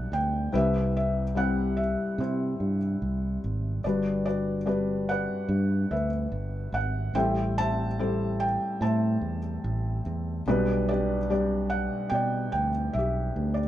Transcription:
Already playing: B1 B2 G3 D4 G4 B4 D5 E5 F#5
0.12 D2 G5
0.53 C2 C3 G3 C4 E4 G4 B4 E5
0.97 E5
1.35 G3 C4 E4 G4 F#5
1.77 E5
2.18 C3 E4 G4 C5
2.60 G2
3.02 C2
3.44 G#1
3.84 G1 G2 G3 D4 F#4 B4 D5
4.26 F#4 B4 D5
4.66 G3 D4 F#4 B4
5.09 B4 D5 F#5
5.49 G2
5.91 D2 B4 E5
6.32 G1
6.72 G#1 F#5
7.14 A1 A2 G3 E4 A4 C5 E5 G5
7.58 C5 E5 A5
7.99 G3 E4 A4 C5
8.40 G5
8.81 A2 C5 E5 A5
9.21 E2
9.64 A1
10.06 E2
10.47 B1 B2 G3 D4 F#4 B4
10.89 D4 G4 D5
11.30 G3 D4 G4 D5
11.70 F#5
12.10 B2 G5
12.14 D5
12.52 D2 G5
12.93 B1 E5
12.99 G4
13.36 D2
13.54 D5

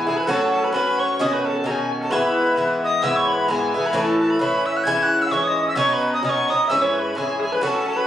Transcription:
0.07 E3 B3 E4 G#4 G#5
0.17 B4 B5
0.26 A2 F#3 C#4 F#4 A4 B4 B5
0.30 A4 A5
0.52 A4 A5
0.63 B4 B5
0.72 A2 F#3 C#4 F#4 B4 B5
0.98 C#5 C#6
1.19 B2 D#3 C#4 F#4 D#5 D#6
1.32 B4 B5
1.44 A4 A5
1.50 A4
1.54 A4
1.64 B2 D#3 C#4 F#4 G#4 A#5
1.71 G#5
2.01 A4 A5
2.10 G#2 E3 B3 E4 B4 C#6
2.15 B5
2.56 G#2 E3 B3 E4
2.83 D#5 D#6
3.02 G#2 E3 B3 E4 E5 E6
3.16 C#5 C#6
3.29 C#5 B5
3.33 B4
3.48 G#2 E3 B3 E4 G#4 G#5 A#5
3.74 E3 B3 E4 G#4 G#5
3.86 B4 B5
3.93 A2 E3 C#4 E4 A4 B5
4.00 A5
4.19 B4 A5
4.25 A4
4.30 B5
4.39 A2 E3 C#4 E4 B4 B5
4.65 E5 E6
4.77 F#5 F#6
4.84 G#2 E3 C#4 E4 G#5 G#6
4.99 G#5 G#6
5.03 F#5 F#6
5.22 E5 E6
5.30 G#2 E3 C#4 E4 C#5 C#6
5.43 D#6
5.48 D#5
5.68 E5 E6
5.75 B2 F#3 C#4 D#4 C#5 C#6
5.89 C#5 C#6
5.93 B4 B5
6.14 D#5 D#6
6.23 B2 F#3 C#4 D#4 C#5 D#6
6.30 C#6
6.48 F#3 C#4 D#4 D#5 D#6
6.68 G#2 E3 C#4 E4 E5 E6
6.82 C#5 C#6
6.93 B4 C#6
6.98 B4 B5
7.15 G#2 E3 C#4 E4 G#4 G#5
7.40 G#4 G#5
7.52 B4 B5
7.61 A2 F#3 C#4 F#4 A4 B5
7.67 A5
7.86 A4 A5
7.96 B4 B5

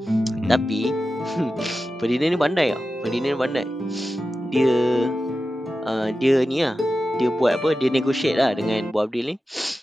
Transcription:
Already playing: G3
0.06 A2
0.45 C4
0.82 D3 A4
1.19 E3
1.56 F3 D5
2.33 G4
2.69 C5
3.05 F3 B4
3.44 D4
3.79 G3
4.18 F3
4.54 E3 A4
4.93 C4
5.28 D3
5.66 E3
6.02 F3
6.79 A4
7.14 F4
7.50 D3 D5
7.88 C4
8.24 E3
8.60 F3 C5

